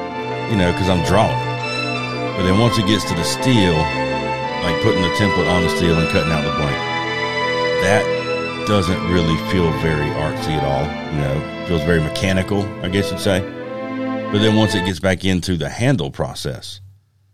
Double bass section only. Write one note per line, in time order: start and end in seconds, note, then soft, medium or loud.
0.11 0.76 B1 medium
0.85 1.50 B1 medium
1.58 2.23 B1 medium
2.30 2.93 C2 loud
3.03 3.66 C2 loud
3.74 4.38 C2 loud
4.45 6.62 D2 medium
6.67 8.85 E1 loud
8.89 10.37 A1 medium
10.38 11.19 D2 medium
11.19 13.39 E1 medium
13.63 14.90 A1 medium